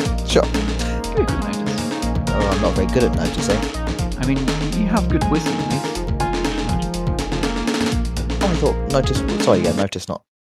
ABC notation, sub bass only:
X:1
M:4/4
L:1/16
Q:"Swing 16ths" 1/4=122
K:Bbdor
V:1 name="Sub bass" clef=bass
B,,,8 F,,, z D,, z4 z | B,,,8 B,,,2 F,,, A,,, A,,, z B,,, z | F,,,8 C,, z A,,, z4 z | F,,,8 F,,,6 z2 |
B,,,8 F,,, z D,, z4 z |]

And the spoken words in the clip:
Sure. Give me a quick notice. Oh, I'm not very good at noticing. I mean, you have good wisdom at least. I should imagine. Oh, I thought notice. Sorry, yeah, notice not.